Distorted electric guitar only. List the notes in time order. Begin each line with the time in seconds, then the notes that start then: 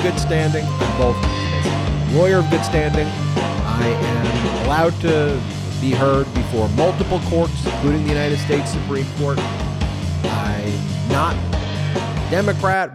Already playing: G2 D3 G3
0.16 G2 D3
0.37 G2 D3
0.59 G2 D3
0.79 C3 G3 C4
1.01 C3 G3
1.22 G2 D3 G3
1.45 G2 D3
1.66 G2 D3 G3
1.86 G2 D3
2.07 G2 D3
2.30 G2 D3
2.49 G2 D3 G3
2.72 G2 D3
2.93 G2 D3 G3
3.16 G2 D3
3.36 G2 D3 G3
3.59 G2 D3
3.81 G2 D3
4.03 G2 D3
4.22 C3 G3 C4
4.44 C3 G3
4.63 G2 D3 G3
4.86 G2 D3
5.05 G2 D3
5.26 G2 D3 G3
5.49 G2 D3
5.70 G2 D3
5.90 G2 D3 G3
6.14 G2 D3
6.34 G2 D3 G3
6.58 G2 D3
6.78 G2 D3
7.00 G2 D3 G3
7.21 F2 C3 F3
7.42 F2 C3
7.64 C3 G3 C4
7.85 C3 G3
8.06 G2 D3 G3
8.30 G2 D3
8.51 G2 D3
8.72 G2 D3 G3
8.94 G2 D3
9.17 G2 D3
9.38 G2 D3 G3
9.63 G2 D3
9.81 G2 D3 G3
10.01 G2 D3
10.25 G2 D3
10.44 G2 D3 G3
10.67 G2 D3
10.90 G2 D3
11.10 F2 C3 F3
11.34 F2 C3
11.53 G2 D3 G3
11.73 G2 D3
11.94 G2 D3
12.16 G2 D3 G3
12.38 G2 D3
12.59 G2 D3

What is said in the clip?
good standing. I'm both, he's basically saying, I'm a lawyer of good standing. I am allowed to be heard before multiple courts, including the United States Supreme Court. I'm not Democrat,